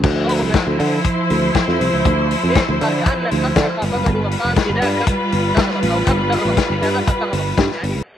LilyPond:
<<
  \new Staff \with { instrumentName = "String section" } { \time 4/4 \key d \dorian \tempo 4 = 119 <f e' c''>1~ | <f e' c''>2.~ <f e' c''>8 <g f' b'>8~ | <g f' b'>1~ | <g f' b'>1 | }
  \new Staff \with { instrumentName = "Fretless electric bass" } { \clef bass \time 4/4 \key d \dorian d,8. c,16 r16 d,16 d8 r8 d,8 r16 f,16 c,16 cis,16 | d,8. f,16 r16 d,16 d8 r8 d,8 d16 r16 g,,16 fis,,16 | g,,8. f,,16 r16 g,,16 g,8 r8 g,,8 r8 a,,8 | g,,8. a,,16 r16 g,,16 g,8 r8 g,,8 g,16 r16 g,,16 cis,16 | }
  \new DrumStaff \with { instrumentName = "Drums" } \drummode { \time 4/4 <cymc bd>8 hho8 <hh bd sn>8 hho8 <hh bd>8 hho8 <hh bd sn>16 sn16 hho8 | <hh bd>8 hho8 <hh bd sn>8 hho8 <hh bd>8 hho8 <hh bd sn>8 hho8 | <hh bd>8 hho8 <hh bd sn>8 hho8 <hh bd>8 hho8 <hh bd sn>16 sn16 hho8 | <hh bd>8 hho8 <hh bd sn>8 hho8 <hh bd>8 hho8 <hh bd sn>16 sn16 hho8 | }
>>